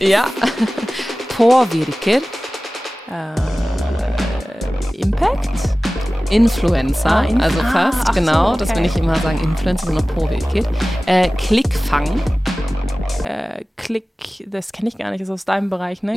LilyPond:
<<
  \new Staff \with { instrumentName = "Wobble bass" } { \clef bass \time 4/4 \key fis \minor \tempo 4 = 145 r1 | r1 | fis,,8 a,,8 cis,8 a,,4 r8 fis,,8. r16 | r16 fis,,8 fis,,4 r8 fis,,4 fis,,8 fis,,16 |
fis,,8 a,,8 cis,8 a,,4 r8 fis,,8. r16 | r16 fis,,8 fis,,4 fis,,8 fis,,4. fis,,16 | fis,,8 a,,8 cis,8 a,,4 r8 fis,,8. r16 | r16 fis,,8 fis,,4 r8 fis,,4 fis,,8 fis,,16 | }
  \new DrumStaff \with { instrumentName = "Drums" } \drummode { \time 4/4 <hh bd sn>16 sn16 <hh sn>16 sn16 <hh bd sn>16 sn16 <hh sn>16 sn16 <hh bd sn>16 sn16 <hh sn>16 sn16 <hh bd sn>16 sn16 <hho sn>16 sn16 | <hh bd sn>16 sn16 <hh sn>16 <hh sn>16 <hh bd sn>16 sn16 <hho sn>16 sn16 <hh bd sn>16 sn16 <hh sn>16 sn16 r4 | <cymc hh bd>16 ss16 hh8 hh8 hh8 <hc hh sn>8 hh8 hh8 hho8 | <hh bd>16 ss16 hh8 hh16 sn16 <hh bd>8 <hc hh sn>16 ss16 hh8 hh8 hho16 ss16 |
<hh bd>16 ss16 hh8 hh8 hh8 <hc hh sn>8 hh8 hh8 hho8 | <hh bd>16 ss16 hh8 hh16 sn16 <hh bd>8 <hc hh sn>16 ss16 hh8 hh8 hho16 ss16 | <hh bd>16 ss16 hh8 hh8 hh8 <hc hh sn>8 hh8 hh8 hho8 | <hh bd>16 ss16 hh8 hh16 sn16 <hh bd>8 <hc hh sn>16 ss16 hh8 hh8 hho16 ss16 | }
>>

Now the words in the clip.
Ja. Påvirker. Äh, Impact? Influencer, Ah, Inf- also ah, fast, so, genau. Das will okay. nicht immer sagen Influencer, sondern Påvirker. Äh, Klickfang. Äh, Klick, das kenne ich gar nicht, ist aus deinem Bereich, ne?